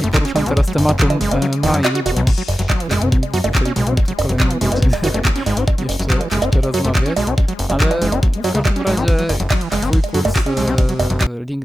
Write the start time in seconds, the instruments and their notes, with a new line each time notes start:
0.04 analog synth bass F#1, acid bass A3, closed hi-hat
0.14 acid bass F#3, kick, clap, closed hi-hat, high bongo
0.25 acid bass C#4, closed hi-hat
0.36 analog synth bass B1, acid bass G#3, open hi-hat, high bongo
0.46 analog synth bass B1, acid bass C#4, closed hi-hat
0.57 acid bass F#3, kick, closed hi-hat, high bongo
0.68 acid bass F#3, closed hi-hat
0.78 analog synth bass F#1, open hi-hat
0.89 analog synth bass F#1, acid bass F#3, closed hi-hat, high bongo
0.99 acid bass F#3, kick, clap, closed hi-hat
1.10 acid bass E3, closed hi-hat, high bongo
1.21 analog synth bass F#1, acid bass G#3, open hi-hat
1.31 analog synth bass F#1, acid bass C#4, closed hi-hat, high bongo
1.42 acid bass F#3, closed hi-hat
1.53 closed hi-hat
1.63 analog synth bass E1, acid bass E3, open hi-hat, high bongo
1.74 analog synth bass F#2, acid bass G#3, closed hi-hat
1.85 acid bass F#4, clap, closed hi-hat, high bongo
1.95 acid bass F#4, closed hi-hat
2.06 analog synth bass E1, acid bass F#4, open hi-hat, high bongo
2.16 analog synth bass B1, acid bass F#3, closed hi-hat
2.27 acid bass F#3, kick, closed hi-hat, crash
2.38 acid bass F#3, closed hi-hat
2.48 analog synth bass F#1, open hi-hat, high bongo
2.59 analog synth bass F#1, acid bass F#3, closed hi-hat
2.70 acid bass F#3, kick, clap, closed hi-hat, high bongo
2.80 acid bass E3, closed hi-hat
2.91 analog synth bass F#1, acid bass G#3, clap, open hi-hat, high bongo
3.02 analog synth bass F#1, acid bass C#4, closed hi-hat
3.12 acid bass F#3, kick, closed hi-hat
3.23 closed hi-hat, high bongo
3.33 analog synth bass F#2, acid bass F#4, open hi-hat
3.44 analog synth bass F#1, acid bass A3, closed hi-hat, high bongo
3.55 acid bass F#3, kick, clap, closed hi-hat
3.65 acid bass C#4, closed hi-hat, high bongo
3.76 analog synth bass B1, acid bass G#3, open hi-hat
3.87 analog synth bass B1, acid bass C#4, closed hi-hat
3.97 acid bass F#3, kick, closed hi-hat, high bongo
4.08 acid bass F#3, closed hi-hat
4.19 analog synth bass F#1, open hi-hat, high bongo
4.29 analog synth bass F#1, acid bass F#3, closed hi-hat
4.40 acid bass F#3, kick, clap, closed hi-hat, high bongo
4.51 acid bass E3, closed hi-hat
4.61 analog synth bass F#1, acid bass G#3, open hi-hat
4.72 analog synth bass F#1, acid bass C#4, closed hi-hat, high bongo
4.82 acid bass F#3, kick, closed hi-hat
4.93 closed hi-hat, high bongo
5.04 analog synth bass F#1, acid bass F#4, open hi-hat
5.14 analog synth bass F#1, acid bass A3, closed hi-hat, high bongo
5.25 acid bass F#3, kick, clap, closed hi-hat
5.36 acid bass C#4, closed hi-hat
5.46 analog synth bass G#1, acid bass G#3, open hi-hat, high bongo
5.57 analog synth bass G#1, acid bass C#4, closed hi-hat
5.68 acid bass F#3, kick, closed hi-hat, high bongo
5.78 acid bass F#3, closed hi-hat
5.89 analog synth bass F#1, open hi-hat, high bongo
5.99 analog synth bass F#1, acid bass F#3, closed hi-hat
6.10 acid bass F#3, kick, clap, closed hi-hat
6.21 acid bass E3, closed hi-hat, high bongo
6.31 analog synth bass F#1, acid bass G#3, clap, open hi-hat
6.42 analog synth bass F#1, acid bass C#4, closed hi-hat, high bongo
6.53 acid bass F#3, kick, closed hi-hat
6.63 closed hi-hat, high bongo
6.74 analog synth bass F#2, acid bass F#4, open hi-hat
6.84 analog synth bass F#1, acid bass A3, closed hi-hat
6.95 acid bass F#3, kick, clap, closed hi-hat, high bongo
7.06 acid bass C#4, closed hi-hat
7.16 analog synth bass B1, acid bass G#3, open hi-hat, high bongo
7.27 analog synth bass B1, acid bass C#4, closed hi-hat
7.38 acid bass F#3, kick, closed hi-hat, high bongo
7.48 acid bass F#3, closed hi-hat
7.59 analog synth bass F#1, open hi-hat
7.70 analog synth bass F#1, acid bass F#3, closed hi-hat, high bongo
7.80 acid bass F#3, kick, clap, closed hi-hat
7.91 acid bass E3, closed hi-hat, high bongo
8.02 analog synth bass F#1, acid bass G#3, open hi-hat
8.12 analog synth bass F#1, acid bass C#4, closed hi-hat, high bongo
8.23 acid bass F#3, kick, closed hi-hat
8.34 closed hi-hat
8.44 analog synth bass F#2, acid bass F#4, open hi-hat, high bongo
8.55 analog synth bass C#2, acid bass A3, closed hi-hat
8.65 acid bass F#3, kick, clap, closed hi-hat, high bongo
8.76 acid bass C#4, closed hi-hat
8.87 analog synth bass G#1, acid bass G#3, open hi-hat, high bongo
8.97 analog synth bass G#1, acid bass C#4, closed hi-hat
9.08 acid bass F#3, kick, closed hi-hat, ride
9.19 acid bass F#3, closed hi-hat
9.29 analog synth bass F#1, open hi-hat, high bongo
9.40 analog synth bass F#1, acid bass F#3, closed hi-hat
9.51 acid bass F#3, kick, clap, closed hi-hat, ride, high bongo
9.61 acid bass E3, closed hi-hat
9.72 analog synth bass F#1, acid bass G#3, clap, open hi-hat, high bongo
9.82 analog synth bass F#1, acid bass C#4, closed hi-hat
9.93 acid bass F#3, kick, closed hi-hat, ride
10.04 closed hi-hat, high bongo
10.14 analog synth bass F#2, acid bass F#4, open hi-hat
10.25 analog synth bass F#1, acid bass A3, closed hi-hat, high bongo
10.36 acid bass F#4, kick, clap, closed hi-hat, ride
10.46 acid bass C#4, closed hi-hat, high bongo
10.57 analog synth bass B1, acid bass G#3, open hi-hat
10.68 analog synth bass B1, acid bass C#4, closed hi-hat
10.78 acid bass F#3, kick, closed hi-hat, ride, high bongo
10.89 acid bass F#3, closed hi-hat
10.99 analog synth bass F#1, open hi-hat, high bongo
11.10 analog synth bass F#1, acid bass F#3, closed hi-hat
11.21 acid bass F#3, kick, clap, closed hi-hat, ride, high bongo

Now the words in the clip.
nie poruszam teraz tematu e, Mai, bo pewnie musielibyśmy tu kolejną No, godzinę jeszcze, jeszcze rozmawiać, ale no w każdym razie twój kurs, e, link